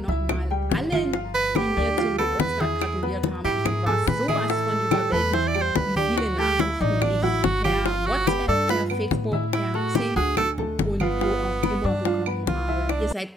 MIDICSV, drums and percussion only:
0, 0, Header, 1, 2, 480
1, 0, Start_track
1, 0, Tempo, 419874
1, 1300, Time_signature, 4, 2, 24, 8
1, 15006, End_track
2, 0, Start_track
2, 0, Title_t, "Drums"
2, 97, Note_on_c, 9, 63, 33
2, 99, Note_on_c, 9, 60, 37
2, 211, Note_off_c, 9, 63, 0
2, 213, Note_off_c, 9, 60, 0
2, 334, Note_on_c, 9, 63, 36
2, 334, Note_on_c, 9, 64, 82
2, 335, Note_on_c, 9, 75, 67
2, 336, Note_on_c, 9, 60, 69
2, 448, Note_off_c, 9, 63, 0
2, 448, Note_off_c, 9, 64, 0
2, 449, Note_off_c, 9, 75, 0
2, 450, Note_off_c, 9, 60, 0
2, 577, Note_on_c, 9, 63, 31
2, 691, Note_off_c, 9, 63, 0
2, 816, Note_on_c, 9, 63, 78
2, 818, Note_on_c, 9, 60, 68
2, 818, Note_on_c, 9, 61, 85
2, 930, Note_off_c, 9, 63, 0
2, 932, Note_off_c, 9, 60, 0
2, 932, Note_off_c, 9, 61, 0
2, 1055, Note_on_c, 9, 63, 78
2, 1056, Note_on_c, 9, 75, 64
2, 1059, Note_on_c, 9, 60, 37
2, 1169, Note_off_c, 9, 63, 0
2, 1170, Note_off_c, 9, 75, 0
2, 1173, Note_off_c, 9, 60, 0
2, 1293, Note_on_c, 9, 63, 38
2, 1298, Note_on_c, 9, 60, 67
2, 1407, Note_off_c, 9, 63, 0
2, 1412, Note_off_c, 9, 60, 0
2, 1532, Note_on_c, 9, 63, 35
2, 1647, Note_off_c, 9, 63, 0
2, 1773, Note_on_c, 9, 63, 85
2, 1779, Note_on_c, 9, 75, 64
2, 1783, Note_on_c, 9, 60, 55
2, 1887, Note_off_c, 9, 63, 0
2, 1893, Note_off_c, 9, 75, 0
2, 1898, Note_off_c, 9, 60, 0
2, 2015, Note_on_c, 9, 63, 34
2, 2129, Note_off_c, 9, 63, 0
2, 2253, Note_on_c, 9, 63, 33
2, 2263, Note_on_c, 9, 60, 68
2, 2367, Note_off_c, 9, 63, 0
2, 2378, Note_off_c, 9, 60, 0
2, 2498, Note_on_c, 9, 63, 32
2, 2498, Note_on_c, 9, 75, 70
2, 2612, Note_off_c, 9, 63, 0
2, 2612, Note_off_c, 9, 75, 0
2, 2737, Note_on_c, 9, 63, 78
2, 2741, Note_on_c, 9, 60, 78
2, 2741, Note_on_c, 9, 61, 91
2, 2852, Note_off_c, 9, 63, 0
2, 2855, Note_off_c, 9, 60, 0
2, 2855, Note_off_c, 9, 61, 0
2, 2978, Note_on_c, 9, 63, 89
2, 3093, Note_off_c, 9, 63, 0
2, 3218, Note_on_c, 9, 60, 64
2, 3220, Note_on_c, 9, 63, 39
2, 3222, Note_on_c, 9, 75, 68
2, 3332, Note_off_c, 9, 60, 0
2, 3334, Note_off_c, 9, 63, 0
2, 3336, Note_off_c, 9, 75, 0
2, 3462, Note_on_c, 9, 60, 38
2, 3463, Note_on_c, 9, 63, 36
2, 3577, Note_off_c, 9, 60, 0
2, 3577, Note_off_c, 9, 63, 0
2, 3697, Note_on_c, 9, 63, 85
2, 3701, Note_on_c, 9, 60, 60
2, 3812, Note_off_c, 9, 63, 0
2, 3816, Note_off_c, 9, 60, 0
2, 3939, Note_on_c, 9, 60, 37
2, 3942, Note_on_c, 9, 63, 34
2, 4053, Note_off_c, 9, 60, 0
2, 4056, Note_off_c, 9, 63, 0
2, 4177, Note_on_c, 9, 75, 68
2, 4178, Note_on_c, 9, 63, 33
2, 4178, Note_on_c, 9, 64, 78
2, 4181, Note_on_c, 9, 60, 72
2, 4291, Note_off_c, 9, 75, 0
2, 4292, Note_off_c, 9, 63, 0
2, 4292, Note_off_c, 9, 64, 0
2, 4295, Note_off_c, 9, 60, 0
2, 4421, Note_on_c, 9, 63, 35
2, 4421, Note_on_c, 9, 64, 71
2, 4535, Note_off_c, 9, 63, 0
2, 4535, Note_off_c, 9, 64, 0
2, 4659, Note_on_c, 9, 60, 74
2, 4659, Note_on_c, 9, 61, 86
2, 4659, Note_on_c, 9, 63, 79
2, 4773, Note_off_c, 9, 60, 0
2, 4773, Note_off_c, 9, 61, 0
2, 4773, Note_off_c, 9, 63, 0
2, 4896, Note_on_c, 9, 75, 65
2, 4897, Note_on_c, 9, 63, 90
2, 4900, Note_on_c, 9, 60, 33
2, 5010, Note_off_c, 9, 75, 0
2, 5011, Note_off_c, 9, 63, 0
2, 5015, Note_off_c, 9, 60, 0
2, 5139, Note_on_c, 9, 63, 36
2, 5142, Note_on_c, 9, 60, 68
2, 5253, Note_off_c, 9, 63, 0
2, 5257, Note_off_c, 9, 60, 0
2, 5381, Note_on_c, 9, 63, 35
2, 5495, Note_off_c, 9, 63, 0
2, 5616, Note_on_c, 9, 63, 95
2, 5618, Note_on_c, 9, 75, 70
2, 5621, Note_on_c, 9, 60, 57
2, 5730, Note_off_c, 9, 63, 0
2, 5732, Note_off_c, 9, 75, 0
2, 5735, Note_off_c, 9, 60, 0
2, 5853, Note_on_c, 9, 63, 31
2, 5967, Note_off_c, 9, 63, 0
2, 6095, Note_on_c, 9, 63, 36
2, 6099, Note_on_c, 9, 60, 65
2, 6209, Note_off_c, 9, 63, 0
2, 6213, Note_off_c, 9, 60, 0
2, 6333, Note_on_c, 9, 63, 34
2, 6340, Note_on_c, 9, 75, 72
2, 6447, Note_off_c, 9, 63, 0
2, 6454, Note_off_c, 9, 75, 0
2, 6576, Note_on_c, 9, 63, 82
2, 6580, Note_on_c, 9, 60, 76
2, 6580, Note_on_c, 9, 61, 89
2, 6691, Note_off_c, 9, 63, 0
2, 6694, Note_off_c, 9, 60, 0
2, 6694, Note_off_c, 9, 61, 0
2, 6814, Note_on_c, 9, 63, 88
2, 6928, Note_off_c, 9, 63, 0
2, 7057, Note_on_c, 9, 63, 37
2, 7060, Note_on_c, 9, 60, 71
2, 7061, Note_on_c, 9, 75, 66
2, 7171, Note_off_c, 9, 63, 0
2, 7174, Note_off_c, 9, 60, 0
2, 7175, Note_off_c, 9, 75, 0
2, 7295, Note_on_c, 9, 63, 40
2, 7301, Note_on_c, 9, 60, 35
2, 7409, Note_off_c, 9, 63, 0
2, 7415, Note_off_c, 9, 60, 0
2, 7537, Note_on_c, 9, 63, 88
2, 7540, Note_on_c, 9, 60, 62
2, 7651, Note_off_c, 9, 63, 0
2, 7654, Note_off_c, 9, 60, 0
2, 7776, Note_on_c, 9, 63, 32
2, 7784, Note_on_c, 9, 60, 36
2, 7890, Note_off_c, 9, 63, 0
2, 7898, Note_off_c, 9, 60, 0
2, 8021, Note_on_c, 9, 63, 32
2, 8021, Note_on_c, 9, 64, 84
2, 8021, Note_on_c, 9, 75, 68
2, 8022, Note_on_c, 9, 60, 65
2, 8135, Note_off_c, 9, 63, 0
2, 8135, Note_off_c, 9, 64, 0
2, 8136, Note_off_c, 9, 60, 0
2, 8136, Note_off_c, 9, 75, 0
2, 8262, Note_on_c, 9, 63, 33
2, 8262, Note_on_c, 9, 64, 69
2, 8376, Note_off_c, 9, 63, 0
2, 8376, Note_off_c, 9, 64, 0
2, 8502, Note_on_c, 9, 63, 77
2, 8504, Note_on_c, 9, 60, 77
2, 8504, Note_on_c, 9, 61, 95
2, 8617, Note_off_c, 9, 63, 0
2, 8618, Note_off_c, 9, 60, 0
2, 8618, Note_off_c, 9, 61, 0
2, 8737, Note_on_c, 9, 75, 64
2, 8741, Note_on_c, 9, 63, 90
2, 8743, Note_on_c, 9, 60, 40
2, 8851, Note_off_c, 9, 75, 0
2, 8855, Note_off_c, 9, 63, 0
2, 8857, Note_off_c, 9, 60, 0
2, 8979, Note_on_c, 9, 63, 37
2, 8981, Note_on_c, 9, 60, 75
2, 9093, Note_off_c, 9, 63, 0
2, 9095, Note_off_c, 9, 60, 0
2, 9223, Note_on_c, 9, 63, 38
2, 9337, Note_off_c, 9, 63, 0
2, 9455, Note_on_c, 9, 63, 91
2, 9457, Note_on_c, 9, 75, 61
2, 9460, Note_on_c, 9, 60, 63
2, 9570, Note_off_c, 9, 63, 0
2, 9572, Note_off_c, 9, 75, 0
2, 9574, Note_off_c, 9, 60, 0
2, 9696, Note_on_c, 9, 63, 35
2, 9810, Note_off_c, 9, 63, 0
2, 9937, Note_on_c, 9, 63, 38
2, 9938, Note_on_c, 9, 60, 73
2, 10051, Note_off_c, 9, 63, 0
2, 10052, Note_off_c, 9, 60, 0
2, 10174, Note_on_c, 9, 75, 72
2, 10177, Note_on_c, 9, 63, 33
2, 10288, Note_off_c, 9, 75, 0
2, 10292, Note_off_c, 9, 63, 0
2, 10414, Note_on_c, 9, 63, 82
2, 10417, Note_on_c, 9, 60, 69
2, 10417, Note_on_c, 9, 61, 86
2, 10528, Note_off_c, 9, 63, 0
2, 10531, Note_off_c, 9, 60, 0
2, 10531, Note_off_c, 9, 61, 0
2, 10652, Note_on_c, 9, 63, 88
2, 10766, Note_off_c, 9, 63, 0
2, 10892, Note_on_c, 9, 63, 38
2, 10897, Note_on_c, 9, 60, 74
2, 10898, Note_on_c, 9, 75, 67
2, 11007, Note_off_c, 9, 63, 0
2, 11011, Note_off_c, 9, 60, 0
2, 11012, Note_off_c, 9, 75, 0
2, 11132, Note_on_c, 9, 63, 37
2, 11134, Note_on_c, 9, 60, 38
2, 11246, Note_off_c, 9, 63, 0
2, 11248, Note_off_c, 9, 60, 0
2, 11375, Note_on_c, 9, 63, 90
2, 11378, Note_on_c, 9, 60, 66
2, 11489, Note_off_c, 9, 63, 0
2, 11493, Note_off_c, 9, 60, 0
2, 11614, Note_on_c, 9, 63, 36
2, 11615, Note_on_c, 9, 60, 34
2, 11728, Note_off_c, 9, 63, 0
2, 11730, Note_off_c, 9, 60, 0
2, 11854, Note_on_c, 9, 63, 35
2, 11854, Note_on_c, 9, 64, 90
2, 11855, Note_on_c, 9, 75, 74
2, 11856, Note_on_c, 9, 60, 67
2, 11969, Note_off_c, 9, 63, 0
2, 11969, Note_off_c, 9, 64, 0
2, 11969, Note_off_c, 9, 75, 0
2, 11970, Note_off_c, 9, 60, 0
2, 12095, Note_on_c, 9, 63, 36
2, 12095, Note_on_c, 9, 64, 73
2, 12209, Note_off_c, 9, 63, 0
2, 12209, Note_off_c, 9, 64, 0
2, 12334, Note_on_c, 9, 63, 81
2, 12338, Note_on_c, 9, 60, 72
2, 12338, Note_on_c, 9, 61, 95
2, 12448, Note_off_c, 9, 63, 0
2, 12453, Note_off_c, 9, 60, 0
2, 12453, Note_off_c, 9, 61, 0
2, 12574, Note_on_c, 9, 63, 88
2, 12576, Note_on_c, 9, 75, 61
2, 12583, Note_on_c, 9, 60, 36
2, 12688, Note_off_c, 9, 63, 0
2, 12691, Note_off_c, 9, 75, 0
2, 12697, Note_off_c, 9, 60, 0
2, 12819, Note_on_c, 9, 60, 61
2, 12819, Note_on_c, 9, 63, 35
2, 12933, Note_off_c, 9, 60, 0
2, 12933, Note_off_c, 9, 63, 0
2, 13060, Note_on_c, 9, 63, 37
2, 13174, Note_off_c, 9, 63, 0
2, 13295, Note_on_c, 9, 75, 63
2, 13296, Note_on_c, 9, 63, 56
2, 13300, Note_on_c, 9, 60, 59
2, 13410, Note_off_c, 9, 75, 0
2, 13411, Note_off_c, 9, 63, 0
2, 13415, Note_off_c, 9, 60, 0
2, 13777, Note_on_c, 9, 63, 31
2, 13780, Note_on_c, 9, 60, 65
2, 13891, Note_off_c, 9, 63, 0
2, 13894, Note_off_c, 9, 60, 0
2, 14018, Note_on_c, 9, 63, 32
2, 14018, Note_on_c, 9, 75, 67
2, 14133, Note_off_c, 9, 63, 0
2, 14133, Note_off_c, 9, 75, 0
2, 14258, Note_on_c, 9, 63, 76
2, 14260, Note_on_c, 9, 60, 70
2, 14260, Note_on_c, 9, 61, 80
2, 14373, Note_off_c, 9, 63, 0
2, 14374, Note_off_c, 9, 60, 0
2, 14374, Note_off_c, 9, 61, 0
2, 14495, Note_on_c, 9, 63, 34
2, 14609, Note_off_c, 9, 63, 0
2, 14738, Note_on_c, 9, 63, 35
2, 14738, Note_on_c, 9, 75, 59
2, 14741, Note_on_c, 9, 60, 65
2, 14852, Note_off_c, 9, 75, 0
2, 14853, Note_off_c, 9, 63, 0
2, 14855, Note_off_c, 9, 60, 0
2, 15006, End_track
0, 0, End_of_file